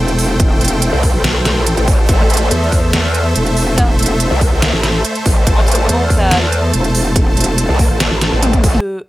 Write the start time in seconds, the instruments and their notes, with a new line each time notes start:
Already playing: wobble bass E1, supersaw synth A3 A4 C5 G5
0.08 closed hi-hat
0.19 open hi-hat
0.40 kick, closed hi-hat
0.61 wobble bass E1, closed hi-hat
0.64 closed hi-hat
0.68 closed hi-hat
0.82 closed hi-hat
0.93 wobble bass C2
1.03 kick, open hi-hat
1.14 wobble bass B1
1.24 snare, closed hi-hat
1.45 snare, closed hi-hat
1.58 wobble bass A#1
1.67 closed hi-hat
1.77 wobble bass A1, closed hi-hat
1.88 kick, open hi-hat
2.09 wobble bass A1, supersaw synth E5, kick, closed hi-hat
2.30 closed hi-hat
2.34 closed hi-hat
2.37 closed hi-hat
2.51 wobble bass E2, closed hi-hat
2.72 kick, open hi-hat
2.93 snare, closed hi-hat
3.14 closed hi-hat
3.36 wobble bass E1, closed hi-hat
3.46 closed hi-hat
3.57 open hi-hat
3.78 kick, closed hi-hat
3.99 wobble bass E1, closed hi-hat
4.02 closed hi-hat
4.06 closed hi-hat
4.20 closed hi-hat
4.31 wobble bass C2
4.41 kick, open hi-hat
4.52 wobble bass C2
4.62 snare, closed hi-hat
4.73 wobble bass A1
4.83 snare, closed hi-hat
5.05 closed hi-hat
5.15 closed hi-hat
5.26 wobble bass A1, kick, open hi-hat
5.47 wobble bass A1, supersaw synth A5, kick, closed hi-hat
5.68 closed hi-hat
5.71 closed hi-hat
5.75 closed hi-hat
5.89 wobble bass E2, closed hi-hat
6.10 kick, open hi-hat
6.31 snare, closed hi-hat
6.52 closed hi-hat
6.74 wobble bass E1, closed hi-hat
6.84 closed hi-hat
6.95 open hi-hat
7.16 kick, closed hi-hat
7.37 wobble bass E1, closed hi-hat
7.40 closed hi-hat
7.44 closed hi-hat
7.58 closed hi-hat
7.69 wobble bass C2
7.79 kick, open hi-hat
7.90 wobble bass A1
8.00 snare, closed hi-hat
8.11 wobble bass A1
8.21 snare, closed hi-hat, high tom
8.32 wobble bass A1
8.43 closed hi-hat, mid tom
8.53 kick, closed hi-hat, mid tom
8.64 kick, open hi-hat
8.74 wobble bass A1, mid tom